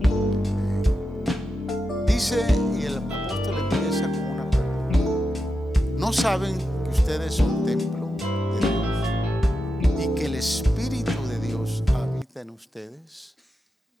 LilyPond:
<<
  \new Staff \with { instrumentName = "Clean electric guitar" } { \time 6/8 \key d \minor \tempo 4. = 49 r2. | r8. <g' e''>16 d''16 <e' c''>16 <des' bes'>16 <bes g'>4~ <bes g'>16 | r2. | r4 <e' c''>8 <f' cis''>16 <g' e''>16 <f' cis''>16 <cis' a'>8. |
r2. | }
  \new Staff \with { instrumentName = "FM electric piano" } { \time 6/8 \key d \minor << { r2 <a' f''>16 <f' d''>8 <d' bes'>16~ | <d' bes'>16 r2 r8. | r2. | r2. |
r2. | } \\ { <g bes d' f' a'>2. | <g bes d' e' bes'>4. <g des' ees' f' a' bes'>4. | <f c' d' e' gis' a'>2. | <g bes d' e' f' g'>4. <f a cis' e' g'>4. |
<f c' d' e' gis' a'>2. | } >> }
  \new Staff \with { instrumentName = "Analog synth bass" } { \clef bass \time 6/8 \key d \minor g,,4 f,,4. f,,8 | e,,4 g,,8 ees,4 c,8 | d,4 c,4. d,8 | e,4 g,8 a,,4 cis,8 |
d,4 a,,4. c,8 | }
  \new DrumStaff \with { instrumentName = "Drums" } \drummode { \time 6/8 <hh bd>8 hh8 <hh bd>8 <hh sn>8 hh8 <hh bd>8 | <hh bd>8 hh8 hh8 <hh sn>8 hh8 <hh bd>8 | <hh bd>8 hh8 <hh bd>8 <hh sn>8 hh8 <hh bd>8 | <hh bd>8 hh8 hh8 <hh sn>8 hh8 <hh bd>8 |
<hh bd>8 hh8 <hh bd>8 <hh sn>8 hh8 <hh bd>8 | }
>>